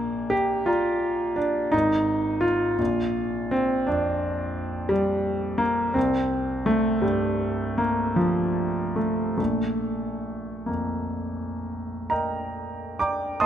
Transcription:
grand piano
Already playing: A#1 A#3
0.30 G4
0.66 F4 D5 A#5
1.36 D4
1.72 G#1 D#4 D#5 A#5
2.41 F4
2.79 A#1
3.51 C4
3.87 F2 D4
4.89 G3
5.58 A#3
5.94 C2 C4
6.66 A3
7.02 G2 G3
7.78 A#3
8.16 F3
8.96 A3
9.38 A#1 A3
10.66 F2 A#3
12.10 A#4 D#5 G5 A#5
12.99 D5 G5 A#5 D6
13.40 D#2 D#5 A5 C6 D#6

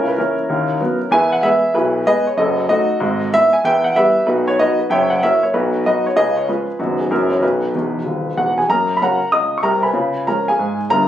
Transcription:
upright piano
Already playing: C#2 C#3 C#4 E4 A#4
0.08 B4
0.18 E3 A#3 C#4 E4 A#4
0.49 D#2 D#3
0.81 F#3 B3
1.11 E2 E3 B4 E5 G#5
1.32 F#5
1.43 G#3 B3 G#4 B4 E5
1.74 B1 B2 E4 G#4 B4
2.06 G#3 B3 G#4 B4 D#5
2.27 C#5
2.37 F#1 F#2 F#4 A4 D#5
2.68 A3 D#4 F#4 A4 D#5
3.00 G#1 G#2
3.33 G#3 B3 E4 E5
3.53 G#5
3.64 E2 E3 B4 E5 G5
3.84 F#5
3.96 G3 B3 E4 G4 B4 E5
4.26 B1 B2 D#4 F#4 B4
4.48 C#5
4.59 F#3 B3 D#4 F#4 B4 D#5
4.79 B4
4.90 F#1 F#2 C#5 E5 G5
5.10 F#5
5.22 F#3 A#3 E4 A#4 C#5 E5
5.43 C#5
5.54 B1 B2 D#4 F#4 B4
5.86 F#3 B3 D#4 F#4 B4 D#5
6.06 C#5
6.16 C#2 C#3 G#4 B4 D#5
6.37 C#5
6.48 F3 G#3 C#4 F4 G#4 B4
6.79 F#1 F#2 D#3 F#3 B3 D#4 F#4
6.99 G#4
7.11 F#1 F#2 E3 F#3 C#4 E4 F#4 A#4
7.32 C#5
7.42 B1 B2 D#4 F#4 B4
7.75 E1 E2
8.05 D#1 D#2
8.37 E1 E2 F#4 F#5
8.58 G#4 G#5
8.69 F#2 A#3 A#4 A#5
8.97 B5
9.01 C#3 F#3 C#4 A#4 F#5 A#5
9.32 C#2 D#5 D#6
9.58 C#6
9.63 C2 C3 A#4 A#5
9.83 B4 G#5 B5
9.94 C#3 F4
10.27 F3 G#3 C#4 A#4 A#5
10.48 G#4 F5 G#5
10.59 G#2
10.90 G1 G2 A#4 A#5

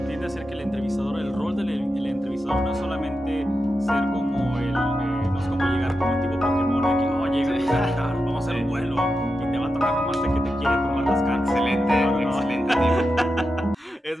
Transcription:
grand piano
Already playing: C#2 C4 C#5
0.17 F4
0.40 C4
0.64 G#3
0.89 F4
1.11 C4
1.34 G#3
1.57 C4
1.80 C#4
2.04 C4
2.28 F4
2.49 C#2 C#5 F#5 A#5 C#6
2.75 C#4
2.99 D#4
3.23 C#4
3.46 G#3
3.68 D#4
3.88 C#4 F5 A#5 C#6 F6
4.12 G#3
4.34 B1
4.55 C#4
4.75 D#4 F#5 B5 D#6 F#6
4.98 C#4
5.21 F#1
5.41 C#4
5.60 F#4 G#5 C#6 F6 G#6
5.83 C#4
6.00 A#3 C#5 F#5 A#5 C#6
6.24 F#4
6.41 C#4 D#5 G#5 B5 D#6
6.66 A#3
6.83 C#4 C#5 F#5 A#5 C#6
7.07 D#4
7.27 C#4
7.49 F#4
7.68 A#1 A#4 D#5 F#5 A#5
7.92 C#4
8.13 F4
8.35 C#4
8.56 A#3
8.78 F4
8.97 C#4 C#5 F#5 A#5 C#6
9.21 A#3
9.42 C#4
9.62 D#4
9.81 C#4 D#5 G#5 B5 D#6
10.05 F4
10.26 C#2
10.46 C#4
10.65 F4 F5 A#5 C#6 F6
10.88 C#4
11.06 G#3 A#4 D#5 F#5 A#5
11.29 F4
11.48 C#4 B4 F5 G#5 B5
11.71 G#3
11.90 C#4 A#4 D#5 F#5 A#5
12.14 D#4
12.34 C#4
12.56 F4
12.75 E2 B4 E5 G#5 B5
12.99 D#4
13.19 E4
13.41 D#4
13.63 G#3

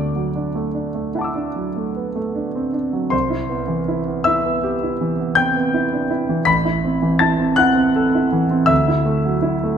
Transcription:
grand piano
Already playing: D2 A3 D4 D5 D6
0.16 F#3
0.36 D4
0.55 A3
0.75 D4
0.95 A3
1.15 E4 F#5 A5
1.21 D6 E6
1.35 D4
1.56 F#3
1.76 A3
1.96 B3
2.16 A3
2.35 D4
2.56 C4
2.73 D4
2.93 F#3
3.10 C2 C5 C6
3.30 E4
3.49 B3
3.68 E3
3.88 E4
4.08 B3
4.24 E4 E5 E6
4.45 B3
4.63 G4
4.83 E4
5.01 E3
5.20 B3
5.35 C4 G5 G6
5.56 B3
5.74 E4
5.93 D4
6.10 E4
6.29 E3
6.45 A1 B5 B6
6.65 E4
6.84 C4
7.02 E3
7.19 E4 A5 A6
7.39 C4
7.56 E4 F#5 F#6
7.75 C4
7.96 A4
8.15 E4
8.32 E3
8.51 C4
8.66 D2 E5 E6
8.88 E4
9.06 A3
9.25 F#3
9.42 E4
9.64 A3

